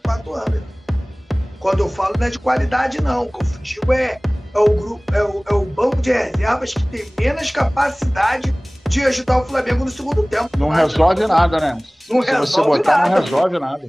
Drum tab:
HH |----------------|----------------|----------------|----------------|
SD |----------------|----------------|----------------|----------------|
BD |o---o---o---o---|o---o---o---o---|o---o---o---o---|o---o---o---o---|

HH |x-oxx-oxx-oxx-ox|x-oxx-oxx-oxx-ox|x-oxx-oxx-oxx-ox|x-oxxooxx-oxx-ox|
SD |----------------|----------------|----------------|----------o-oooo|
BD |o---o---o---o---|o---o---o---o---|o---o---o---o---|----------------|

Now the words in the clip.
quatro anos. Né? Quando eu falo não é de qualidade, não. O que eu digo é, é, o, grupo, é, o, é o banco de reservas que tem menos capacidade de ajudar o Flamengo no segundo tempo. Não resolve nada, né? Não Se resolve você botar, nada. não resolve nada.